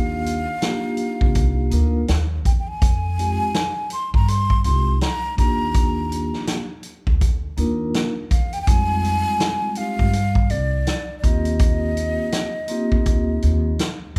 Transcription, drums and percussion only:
0.26 closed hi-hat
0.62 snare, closed hi-hat
0.97 closed hi-hat
1.21 kick
1.35 kick, closed hi-hat
1.71 closed hi-hat
2.08 snare, closed hi-hat
2.45 kick, closed hi-hat
2.82 kick, closed hi-hat
3.19 closed hi-hat
3.54 snare, closed hi-hat
3.90 closed hi-hat
4.14 kick
4.28 closed hi-hat
4.50 kick
4.64 closed hi-hat
5.01 snare, closed hi-hat
5.38 kick, closed hi-hat
5.74 kick, closed hi-hat
6.12 closed hi-hat
6.33 snare
6.47 snare, closed hi-hat
6.83 closed hi-hat
7.07 kick
7.21 kick, closed hi-hat
7.57 closed hi-hat
7.94 snare, closed hi-hat
8.31 kick, closed hi-hat
8.53 closed hi-hat
8.67 kick, closed hi-hat
9.05 closed hi-hat
9.40 snare, closed hi-hat
9.75 closed hi-hat
9.99 kick
10.13 closed hi-hat
10.35 kick
10.50 closed hi-hat
10.87 snare, closed hi-hat
11.24 kick, closed hi-hat
11.45 closed hi-hat
11.59 kick, closed hi-hat
11.97 closed hi-hat
12.32 snare, closed hi-hat
12.68 closed hi-hat
12.92 kick
13.06 kick, closed hi-hat
13.42 closed hi-hat
13.79 snare, closed hi-hat

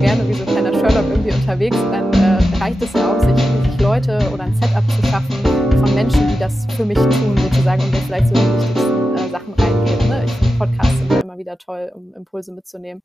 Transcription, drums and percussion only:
0.06 snare
0.32 snare
0.47 brush sweep, snare
0.89 snare
1.30 snare
1.71 brush sweep, snare
2.13 snare
2.39 snare
2.54 snare
2.81 snare
2.95 brush sweep, snare
3.37 snare
3.79 snare
4.19 brush sweep, snare
4.62 snare
4.88 snare
5.03 snare
5.30 snare
5.45 brush sweep, snare
5.86 snare
6.13 snare
6.28 snare
6.69 brush sweep, snare
7.10 snare
7.37 snare
7.52 snare
7.78 snare
7.93 brush sweep, snare
8.34 snare
8.61 snare
8.75 snare
9.17 brush sweep, snare
9.58 snare
9.86 snare
10.00 snare
10.27 snare
10.42 brush sweep, snare
10.83 snare
11.10 snare

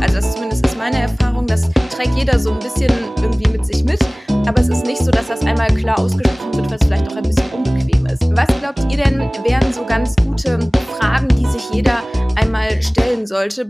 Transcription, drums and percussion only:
0.08 kick, closed hi-hat, tambourine
0.36 closed hi-hat, tambourine
0.51 closed hi-hat
0.64 kick, snare, tambourine
0.92 closed hi-hat
1.08 closed hi-hat
1.20 kick, closed hi-hat
1.48 closed hi-hat, tambourine
1.63 closed hi-hat
1.76 kick, snare, tambourine
2.04 closed hi-hat, tambourine
2.20 closed hi-hat
2.32 kick, closed hi-hat, tambourine
2.47 closed hi-hat
2.61 closed hi-hat, tambourine
2.76 closed hi-hat
2.89 kick, snare, tambourine
3.04 closed hi-hat
3.17 closed hi-hat
3.32 closed hi-hat
3.45 kick, closed hi-hat, tambourine
3.73 closed hi-hat, tambourine
3.88 closed hi-hat
4.01 kick, snare, tambourine
4.28 closed hi-hat, tambourine
4.44 closed hi-hat
4.57 kick, closed hi-hat, tambourine
4.71 closed hi-hat
4.85 closed hi-hat, tambourine
5.00 closed hi-hat
5.13 kick, snare, tambourine
5.41 closed hi-hat
5.56 closed hi-hat
5.69 kick, closed hi-hat
5.97 closed hi-hat, tambourine
6.12 closed hi-hat
6.25 kick, snare, tambourine
6.40 closed hi-hat
6.53 closed hi-hat, tambourine
6.69 closed hi-hat
6.81 kick, closed hi-hat, tambourine
6.96 closed hi-hat
7.09 closed hi-hat, tambourine
7.24 closed hi-hat
7.37 kick, snare, tambourine
7.66 closed hi-hat, tambourine
7.81 closed hi-hat
7.93 kick, closed hi-hat
8.09 closed hi-hat
8.21 closed hi-hat, tambourine
8.36 closed hi-hat
8.49 kick, snare, tambourine
8.77 closed hi-hat, tambourine
8.93 closed hi-hat
9.05 kick, closed hi-hat, tambourine
9.33 closed hi-hat, tambourine
9.48 closed hi-hat
9.62 kick, snare, tambourine
9.77 closed hi-hat
9.90 closed hi-hat, tambourine
10.05 closed hi-hat
10.18 kick, closed hi-hat, tambourine
10.46 closed hi-hat, tambourine
10.61 closed hi-hat
10.74 kick, snare, tambourine
11.02 closed hi-hat, tambourine
11.18 closed hi-hat
11.30 kick, closed hi-hat, tambourine
11.58 closed hi-hat, tambourine
11.73 closed hi-hat
11.86 kick, snare, tambourine
12.01 closed hi-hat
12.14 closed hi-hat
12.29 closed hi-hat
12.42 kick, closed hi-hat, tambourine
12.70 closed hi-hat, tambourine
12.85 closed hi-hat
12.98 kick, snare, tambourine
13.13 closed hi-hat

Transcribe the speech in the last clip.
Also das zumindest ist meine Erfahrung. Das trägt jeder so ein bisschen irgendwie mit sich mit, aber es ist nicht so, dass das einmal klar ausgesprochen wird, weil es vielleicht auch ein bisschen unbequem ist. Was glaubt ihr denn, wären so ganz gute Fragen, die sich jeder einmal stellen sollte,